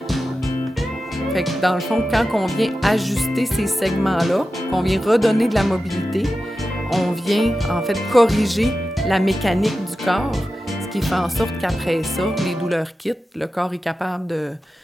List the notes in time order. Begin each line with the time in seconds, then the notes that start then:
Already playing: C4 E4 F4 A4
0.09 C3, kick, snare, closed hi-hat, tambourine
0.42 F3 C4 E4 A4, kick, closed hi-hat
0.76 D2 C4 E4 F4 A4 C5, kick, closed hi-hat
1.10 D2 F3 C4 E4 F4 A4, closed hi-hat
1.22 D5
1.46 snare, closed hi-hat, tambourine
1.78 F3 C4 E4 F4 A4, closed hi-hat
1.91 D5
1.98 D2
2.14 C5, kick, closed hi-hat
2.48 D3 F3 C4 E4 A4, closed hi-hat
2.67 muted fingered electric bass stroke
2.83 C3, kick, snare, closed hi-hat, tambourine
2.89 A#4
3.16 F3 C4 E4 A4 C5, kick, closed hi-hat
3.49 D2 C4 E4 F4 A4, kick, closed hi-hat
3.84 D2 F3 C4 E4 F4 G4 A4, closed hi-hat
4.20 snare, closed hi-hat, tambourine
4.52 F3 C4 E4 F4 A4, closed hi-hat
4.72 D2
4.88 kick, closed hi-hat
5.21 D3 F3 C4 E4 A4 G5, closed hi-hat
5.41 muted fingered electric bass stroke
5.55 F2 F5, kick, snare, closed hi-hat, tambourine
5.89 G2 F3 C4 E4 A4 E5, closed hi-hat
6.23 G1 A#3 D4 F4 A#4, kick, closed hi-hat
6.56 G1 F3 A#3 D4 F4 A4, closed hi-hat
6.70 C5
6.92 snare, closed hi-hat, tambourine
7.25 F3 A#3 D4 F4 A4 A#4, closed hi-hat
7.38 D5
7.45 G1
7.61 D5, kick, closed hi-hat
7.94 G2 F3 A#3 D4 A4 C5, closed hi-hat
8.13 muted fingered electric bass stroke
8.29 E2, kick, snare, closed hi-hat, tambourine
8.62 F3 A#3 D4 A4 D5, kick, closed hi-hat
8.97 G1 A#3 D4 F4 C5 F5, kick, closed hi-hat
9.30 G1 F3 A#3 D4 F4 A4, closed hi-hat
9.65 snare, closed hi-hat, tambourine
9.99 F3 A#3 D4 F4 A4 C5, closed hi-hat
10.17 G1 D5
10.33 E5, kick, closed hi-hat
10.67 G2 F3 A#3 D4 A4 F5, closed hi-hat
10.85 muted fingered electric bass stroke
11.01 E2 G5, kick, snare, closed hi-hat, tambourine
11.35 F3 A#3 D4 A4 A5, kick, closed hi-hat
11.68 D2 C4 E4 F4 A4 C5, kick, closed hi-hat
12.03 D2 F3 C4 E4 F4 G4 A4, closed hi-hat
12.17 D5
12.37 snare, closed hi-hat, tambourine